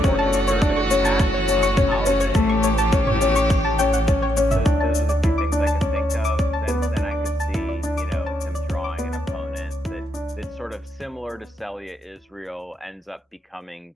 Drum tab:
SH |x-xxx-xxx-xxx-xx|x-xxx-xxx-xxx-xx|x-xxx-xxx-xxx-xx|x-xxx-xxx-xxx-xx|
T2 |------------o---|-----o---------o|----------------|----------------|
BD |o---o---o---o---|o---o---o---o---|o---o---o---o---|o---o---o---o---|

SH |x-xxx-xxx-xxx-xx|x-xxx-xxx-xxx-xx|
T2 |----------------|----------------|
BD |o---o---o---o---|o---o---o---o---|